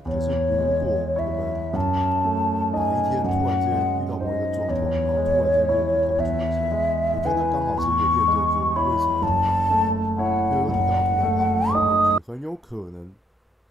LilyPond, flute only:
\new Staff \with { instrumentName = "Flute" } { \time 6/8 \key cis \minor \tempo 4. = 40 cis''4 e''8 a''4 gis''8 | fis''4 dis''8 cis''4. | e''4 gis''8 cis'''4 b''8 | a''4 fis''8 fis''4 dis'''8 | }